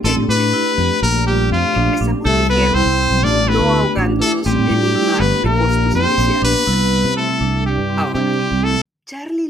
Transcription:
X:1
M:9/8
L:1/16
Q:3/8=81
K:C
V:1 name="Trumpet"
A2 B6 _B2 G2 F4 z2 | A2 B2 c4 d2 B4 z2 A2 | G6 B2 _B4 c4 =B2- | B4 A4 G4 G4 A2 |]
V:2 name="Tonewheel organ"
[A,DG]8 [A,DG]8- [A,DG]2 | [G,CE]8 [A,DG]8- [A,DG]2 | [A,DG]8 [_B,DG]8- [B,DG]2 | [C,G,E]16- [C,G,E]2 |]
V:3 name="Vibraphone"
C2 D2 E2 G4 F4 D2 D2 | G2 A2 E4 F2 E4 D4 | C2 D2 E2 G4 F4 D2 D2 | E4 C2 D4 C2 D2 C4 |]
V:4 name="Trombone"
z8 z2 G,2 F,4 z2 | A,2 B,2 C4 D2 B,4 z2 A,2 | G,6 B,2 _B,4 C4 =B,2- | B,4 A,4 G,4 G,4 A,2 |]
V:5 name="Fingered electric bass" clef=bass
A,,, A,, A,,2 z2 F,, z _B,,,4 F,, z B,,, z B,,, z | C,,4 C,, C,,2 B,,, A,,,3 D,,2 z A,,,2 z2 | A,,, A,, A,,2 z2 G,,, z _B,,,4 F,, z B,,, z B,,, z | C,,3 C,2 z C,,3 G,,2 z C,2 z C,,2 z |]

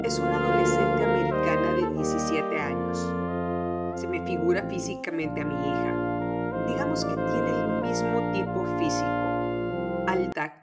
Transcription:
X:1
M:4/4
L:1/16
Q:1/4=93
K:Bb
V:1 name="Trumpet"
f8 e2 z2 e4 | d4 e4 f6 z2 | f8 f4 f4 | f4 f12 |]
V:2 name="Flugelhorn"
F6 B2 c3 A G4 | F12 z4 | F6 B2 c3 d c3 c | B4 F8- F2 z2 |]
V:3 name="French horn"
B,8 B,2 z2 B,4 | B,4 F,6 B,2 C3 D | D8 E4 E4 | D4 D8 C4 |]
V:4 name="Trombone" clef=bass
F,8 G,2 z2 G,4 | F,8 F,6 z2 | F,8 F,4 F,4 | F,4 F,12 |]
V:5 name="Bass trombone" clef=bass
D,,8 E,,6 z2 | F,,8 F,,4 A,,,2 z2 | B,,,8 A,,,8 | B,,,12 C,,4 |]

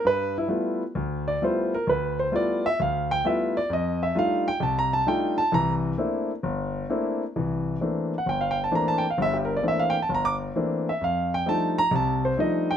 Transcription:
X:1
M:4/4
L:1/16
Q:"Swing" 1/4=131
K:Cmix
V:1 name="Grand piano"
=B2 E2 z6 d2 c2 _B2 | =B2 c2 d2 e2 f2 g2 e2 d2 | _e2 =e2 f2 g2 (3a2 b2 a2 g2 a2 | b2 z12 z2 |
z6 z ^f g =f g a b a g f | e G B d e f g a b d' z4 e2 | f2 g2 a2 b2 a2 c2 _e2 g2 |]
V:2 name="Grand piano"
G,,4 [G,A,=B,EF]2 z2 D,,4 [G,A,B,EF]2 z2 | D,,4 [G,A,=B,EF]2 z2 D,,4 [G,A,B,EF]2 z2 | F,,4 [G,A,D_EF]2 z2 C,,4 [G,A,DEF]2 z2 | [C,,E,]4 [A,B,CDE]2 z2 G,,,4 [A,B,CDE]2 z2 |
[C,,E,]4 [E,A,B,CD]2 z2 G,,,4 [E,A,B,CD]2 z2 | [G,,,G,,]4 [E,A,B,CD]2 z2 G,,,4 [E,A,B,CD]2 z2 | F,,4 [F,G,A,D_E]2 z2 [C,,C,]4 [F,G,A,DE]2 z2 |]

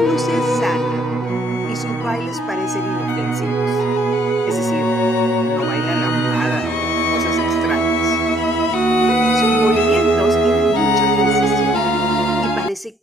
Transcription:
X:1
M:6/8
L:1/16
Q:3/8=57
K:B
V:1 name="Violin"
F6 c'4 b2 | g4 f2 g2 a g f2 | a6 f'4 e'2 | c'4 b2 c'4 b2 |
d'6 e'2 z4 | [K:F#mix] a3 f g2 a4 g2 |]
V:2 name="Violin"
B6 z6 | z6 B6 | c6 d6- | d6 e6 |
f6 e6 | [K:F#mix] f6 ^e6 |]
V:3 name="Viola"
D,6 F,2 D,2 E,2 | D6 G6 | F6 D6 | E12 |
F2 B2 =A2 G6 | [K:F#mix] G6 ^E6 |]
V:4 name="Cello" clef=bass
B,,8- B,,3 z | B,,12 | A,,6 B,,6 | E,,12 |
D,,6 E,,6 | [K:F#mix] C,,6 =D,,6 |]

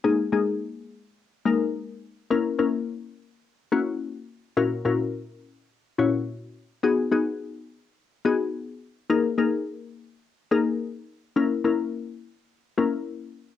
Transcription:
X:1
M:4/4
L:1/8
Q:1/4=106
K:D#phr
V:1 name="Synth pluck"
[G,A,DG] [G,A,DG]2 z2 [G,A,DA]2 z | [A,CEA] [A,CEA]2 z2 [A,CEF]2 z | [A,,CEFA] [A,,CEFA]2 z2 [A,,CEFc]2 z | [B,DFG] [B,DFG]2 z2 [B,DFG]2 z |
[A,DGA] [A,DGA]2 z2 [A,DGA]2 z | [A,CEA] [A,CEA]2 z2 [A,CEA]2 z |]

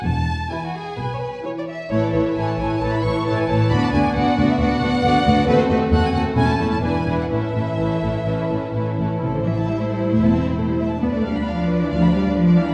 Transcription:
X:1
M:4/4
L:1/16
Q:1/4=132
K:A
V:1 name="Violin section"
a4 g8 z4 | c d e2 g a g2 a b c'2 a g a2 | b a g2 f3 e f8 | B ^B ^d2 f g f2 g a2 a g3 f |
e12- e2 z2 | [K:Am] c16 | d16 |]
V:2 name="Violin section"
z4 E F G2 B c B2 c d e2 | [Ac]2 [Ac]2 [Ac]2 [Ac]2 [Ac]2 [Ac]2 [Ac]2 [Ac]2 | [Fd]2 [Fd]2 [Fd]2 [Fd]2 [Fd]2 [Fd]2 [Fd]2 [Fd]2 | [FA]2 [FA]2 [FA]2 [FA]2 [EA]2 [EA]2 [EB]2 [EB]2 |
[EA]2 [EA]2 [EA]2 [EA]2 [EA]2 [EA]2 [EA]2 [EA]2 | [K:Am] A c e a e c A c e a e c A c e a | B d f b f d B d f b f d B d f b |]
V:3 name="Viola section"
z4 [E,E]4 z4 [E,E]4 | [E,E]2 [E,E]2 [E,E]2 [E,E]2 [E,E]2 [E,E]2 [E,E]2 [E,E]2 | [B,D]2 [B,D]2 [B,D]2 [B,D]2 [B,D]2 [B,D]2 [B,D]2 [B,D]2 | [A,^B,]2 [A,B,]2 [A,B,]2 [A,B,]2 [A,C]2 [A,C]2 [E,D]2 [E,D]2 |
[E,C]2 [E,C]2 [E,C]2 [E,C]2 [E,C]2 [E,C]2 [E,C]2 [E,C]2 | [K:Am] E16 | D16 |]
V:4 name="Cello section" clef=bass
E,,4 z4 B,,4 z4 | A,,2 A,,2 A,,2 A,,2 A,,2 A,,2 A,,2 A,,2 | D,,2 D,,2 D,,2 D,,2 D,,2 D,,2 D,,2 D,,2 | ^D,,2 D,,2 D,,2 D,,2 E,,2 E,,2 E,,2 E,,2 |
A,,2 A,,2 A,,2 A,,2 A,,2 A,,2 A,,2 A,,2 | [K:Am] C, D, E,2 G, A, G,2 A, B, C2 A, G, A,2 | B, A, G,2 F,3 E, F,2 G,2 F,2 E,2 |]
V:5 name="Double bass section" clef=bass
E,,,4 z4 B,,,4 z4 | A,,,2 A,,,2 A,,,2 A,,,2 A,,,2 A,,,2 A,,,2 A,,,2 | D,,2 D,,2 D,,2 D,,2 D,,2 D,,2 D,,2 D,,2 | ^D,,2 D,,2 D,,2 D,,2 E,,,2 E,,,2 E,,,2 E,,,2 |
A,,,2 A,,,2 A,,,2 A,,,2 A,,,2 A,,,2 A,,,2 A,,,2 | [K:Am] A,,,4 z4 E,,,4 z4 | D,,4 z4 D,,4 z4 |]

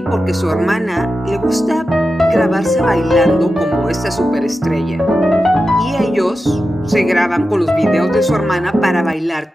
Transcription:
X:1
M:4/4
L:1/16
Q:"Swing" 1/4=131
K:E
V:1 name="Upright piano"
B4 z12 | d2 e2 c2 =c2 B2 c2 ^c2 =d2- | =d4 z6 z c d ^d e f | g b z12 z2 |
z2 e2 d2 [B^B]4 z6 |]
V:2 name="Upright piano" clef=bass
F,,4 [F,A,E]2 z2 B,,,4 [A,B,D]2 z2 | E,,4 [E,F,G,D]2 z2 B,,,4 [E,F,G,D]2 z2 | B,,,4 [A,B,=D]2 z2 E,,4 [F,G,CDE]2 z2 | A,,,4 [G,A,B,C]2 z2 [E,,,G,,]4 [G,A,B,C]2 z2 |
G,,4 [F,G,^B,]2 z2 D,,4 [F,G,B,]2 z2 |]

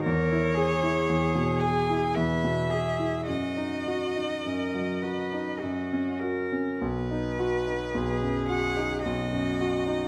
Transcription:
X:1
M:3/4
L:1/16
Q:1/4=54
K:B
V:1 name="Violin"
c6 g2 e4 | d8- d2 z2 | B6 f2 d4 |]
V:2 name="Cello"
A2 G6 B2 G2 | F4 A2 B2 F2 A2 | z4 G4 F4 |]
V:3 name="Grand piano"
E,, E G E E,, B,, G E E,, B,, G E | F,, D F D F,, F, F D F,, C F C | B,,, D F D B,,, F,, F D B,,, F,, F D |]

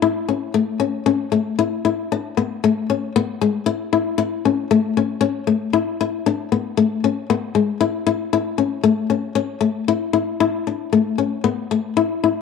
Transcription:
X:1
M:4/4
L:1/8
Q:"Swing 16ths" 1/4=116
K:A
V:1 name="Nylon-string guitar"
E C A, C C A, E E | D B, A, C B, G, E E | E C A, C C A, E E | D B, A, C B, G, E E |
E C A, C C A, E E | E D A, C B, A, E E |]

